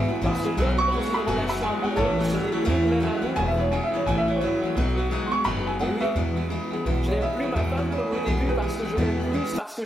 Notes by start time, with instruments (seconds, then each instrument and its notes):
0.08 clean electric guitar E2 B2, steel-string acoustic guitar E3 G#3 B3 E4, muted upright bass stroke
0.21 upright bass A1, clean electric guitar E2 C#3, steel-string acoustic guitar E3 G#3 B3 E4
0.42 clean electric guitar E2 C#3, steel-string acoustic guitar E3 G#3 B3 E4, muted upright bass stroke
0.57 upright bass B1, steel-string acoustic guitar B2 F#3 B3 D#4 F#4, clean electric guitar B2 F#3
0.77 clean electric guitar B2 F#3, steel-string acoustic guitar B3 D#4 F#4, upright piano C#6
0.92 clean electric guitar B2 G#3, steel-string acoustic guitar F#3 B3 D#4 F#4
1.13 clean electric guitar B2 G#3, steel-string acoustic guitar B3 D#4 F#4, upright piano B5, muted upright bass stroke
1.27 upright bass F#1, clean electric guitar B2 F#3, steel-string acoustic guitar B2 F#3 B3 D#4 F#4, upright piano G#5
1.48 clean electric guitar B2 F#3, steel-string acoustic guitar B3 D#4 F#4, upright piano B5
1.61 clean electric guitar B2 G#3, steel-string acoustic guitar F#3 B3 D#4 F#4, upright piano G#5
1.82 clean electric guitar B2 G#3, steel-string acoustic guitar B3 D#4 F#4, upright piano F#5, muted upright bass stroke
1.96 upright bass A1, steel-string acoustic guitar A2 E3 A3 C#4 E4, clean electric guitar A2 E3, upright piano A4 C#5
2.18 clean electric guitar A2 E3, steel-string acoustic guitar A3 C#4 E4
2.31 clean electric guitar A2 F#3, steel-string acoustic guitar E3 A3 C#4 E4
2.52 clean electric guitar A2 F#3, steel-string acoustic guitar A3 C#4 E4, muted upright bass stroke
2.65 upright bass E2, steel-string acoustic guitar A2 E3 A3 C#4 E4, clean electric guitar A2 E3
2.87 clean electric guitar A2 E3, steel-string acoustic guitar A3 C#4 E4
3.00 clean electric guitar A2 F#3, steel-string acoustic guitar E3 A3 C#4 E4
3.22 clean electric guitar A2 F#3, steel-string acoustic guitar A3 C#4 E4, muted upright bass stroke
3.36 upright bass E1, clean electric guitar E2 B2, steel-string acoustic guitar E2 B2 E3 G#3 B3 E4, upright piano G#5
3.48 upright piano E5
3.56 clean electric guitar E2 B2, steel-string acoustic guitar E3 G#3 B3 E4, upright piano C#5
3.71 clean electric guitar E2 C#3, steel-string acoustic guitar E3 G#3 B3 E4, upright piano G#5
3.84 upright piano E5
3.91 clean electric guitar E2 C#3, steel-string acoustic guitar G#3 B3 E4, muted upright bass stroke
3.96 steel-string acoustic guitar E3, upright piano C#5
4.06 upright bass A1, clean electric guitar A2 E3, steel-string acoustic guitar A2 E3 A3 C#4 E4, upright piano G#5
4.18 upright piano E5
4.27 clean electric guitar A2 E3, steel-string acoustic guitar A3 C#4 E4, upright piano C#5
4.36 upright piano C5
4.41 clean electric guitar A2 F#3, steel-string acoustic guitar E3 A3 C#4 E4, upright piano C#5
4.61 clean electric guitar A2 F#3, steel-string acoustic guitar E4, muted upright bass stroke
4.65 steel-string acoustic guitar A3 C#4
4.75 upright bass B1, clean electric guitar B2 F#3, steel-string acoustic guitar B2 F#3 B3 D#4 F#4
4.96 clean electric guitar B2 F#3, steel-string acoustic guitar B3 D#4 F#4
5.09 clean electric guitar B2 G#3, steel-string acoustic guitar F#3 B3 F#4
5.13 steel-string acoustic guitar D#4
5.27 clean electric guitar B2 G#3, upright piano C6
5.31 steel-string acoustic guitar B3 D#4 F#4, upright piano C#6
5.44 upright bass F#1, steel-string acoustic guitar B2 F#3 B3 D#4 F#4, clean electric guitar B2 F#3, upright piano B5
5.66 clean electric guitar B2 F#3, steel-string acoustic guitar B3 D#4 F#4, upright piano G#5
5.79 clean electric guitar B2 G#3, steel-string acoustic guitar F#3 B3 D#4 F#4, upright piano F#5
6.00 clean electric guitar B2 G#3, steel-string acoustic guitar B3 D#4 F#4, upright piano B4 E5, muted upright bass stroke
6.14 clean electric guitar E2 B2, upright bass E2, steel-string acoustic guitar E2 B2 E3 G#3 B3 E4
6.35 clean electric guitar E2 B2, steel-string acoustic guitar E3 G#3 B3 E4
6.49 clean electric guitar E2 C#3, steel-string acoustic guitar E3 G#3 B3 E4
6.71 clean electric guitar E2 C#3, steel-string acoustic guitar E3 G#3 B3 E4, upright piano G#4, muted upright bass stroke
6.85 upright bass B1, clean electric guitar E2 B2, steel-string acoustic guitar E2 B2 E3 G#3 B3 E4, upright piano B4
7.06 clean electric guitar E2 B2, steel-string acoustic guitar E3 G#3 B3 E4, upright piano C#5
7.17 clean electric guitar E2 C#3, steel-string acoustic guitar E3, upright piano D#5
7.22 steel-string acoustic guitar G#3 B3 E4, upright piano E5
7.41 clean electric guitar E2 C#3, steel-string acoustic guitar E3 G#3 B3 E4, muted upright bass stroke
7.55 upright bass E2, clean electric guitar E2 B2, steel-string acoustic guitar E2 B2 E3 G#3 B3 E4
7.77 clean electric guitar E2 B2, steel-string acoustic guitar E3 G#3 B3 E4
7.90 clean electric guitar E2 C#3, steel-string acoustic guitar E3 G#3 B3 E4, upright piano C#5
8.11 clean electric guitar E2 C#3, steel-string acoustic guitar E3 G#3 B3 E4, upright piano B4, muted upright bass stroke
8.26 upright bass B1, clean electric guitar E2 B2, steel-string acoustic guitar E2 B2 E3 G#3 B3 E4, upright piano G#4
8.47 clean electric guitar E2 B2, steel-string acoustic guitar G#3 B3 E4, upright piano G4 B4
8.51 steel-string acoustic guitar E3
8.60 clean electric guitar E2 C#3, steel-string acoustic guitar E3 G#3 B3 E4
8.82 clean electric guitar E2 C#3, steel-string acoustic guitar E3 G#3 B3 E4, muted upright bass stroke
8.95 clean electric guitar E2 B2, upright bass E2, steel-string acoustic guitar E2 B2 E3 G#3 B3 E4
9.17 clean electric guitar E2 B2, steel-string acoustic guitar E3 B3 E4
9.21 steel-string acoustic guitar G#3
9.31 clean electric guitar E2 C#3, steel-string acoustic guitar E3 G#3 B3 E4
9.52 clean electric guitar E2 C#3, steel-string acoustic guitar E3 G#3 B3 E4, muted upright bass stroke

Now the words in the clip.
parce que comme dans une relation amoureuse, ce n'est plus le même amour. Eh oui, je n'aime plus ma femme comme au début parce que je l'aime plus, parce que